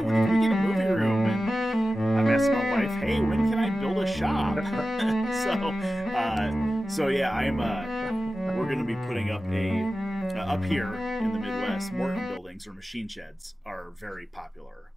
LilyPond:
\new Staff \with { instrumentName = "Cello" } { \clef bass \time 3/4 \key d \major \tempo 4 = 59 a,16 a16 g16 fis16 a,16 g16 b16 a16 a,16 cis'16 b16 g16 | d,16 a16 g16 fis16 d,16 g16 b16 a16 b16 g16 fis16 b16 | d,16 a16 g16 fis16 d,16 g16 b16 a16 fis16 d16 b,16 g,16 | fis,16 a16 g16 fis16 fis,16 g16 b16 a16 b16 g16 fis16 b16 | }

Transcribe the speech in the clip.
when can we get a movie room? And I'm asking my wife, hey, when can I build a shop? so, uh, so yeah, I'm. Uh, we're going to be putting up a uh, up here in the Midwest, Morton buildings or machine sheds are very popular.